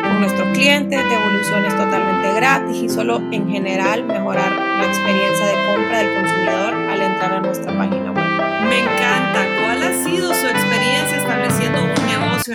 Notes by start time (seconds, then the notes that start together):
0.02 G2 E3 G3 C4 G4
0.07 E4
0.26 C4 C5
0.51 E3
0.97 G2 B4
1.22 G3
1.45 E3 B4
1.68 C4 A4
1.92 F2 F3 A3 C4 F4
2.18 C4
2.41 F3
2.89 C3
3.13 A3
3.36 F3
3.61 C4
3.84 C3 E4 C5
4.09 C4 E5
4.33 E3 G4 C5
4.57 G4 G5
4.82 G2 C5
5.05 G3 C6
5.29 E3 C5
5.52 C4 C5 E5
5.76 A2 E4 A4
6.00 C4 C5
6.23 E3 A4
6.47 G4 E5
6.71 E2 A4
6.95 A3 A5
7.20 E3 A4
7.44 C4 C5
7.67 G2 E4 G4
7.92 C4 C5
8.15 E3 G4
8.39 G4 E5
8.62 G2 G4 C5
8.86 G3 A4 G5
9.10 E3 G4
9.34 C4 A4 C5
9.58 F2 F4
9.82 C4 C5
10.05 F3 F4
10.29 A4 F5
10.53 G2 D3 B3 D4 G4 B4
10.78 D4 G5
11.01 B2 G4
11.25 C3 B3 B4
11.48 D2 D3 A3 D4 F4 A4 D5, kick, floor tom
11.63 D4 F4 A4
11.74 D5, floor tom
11.86 D4 F4 A4
11.96 A1 D3 A3 C4 D4 F4 A4, kick, snare, clap, floor tom, tambourine
12.20 A3 D4 F4 A4 F5, floor tom
12.32 D4 F4 A4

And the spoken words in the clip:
con nuestros clientes, devoluciones totalmente gratis y solo en general mejorar la experiencia de compra del consumidor al entrar a nuestra página web. Me encanta. ¿Cuál ha sido su experiencia estableciendo un negocio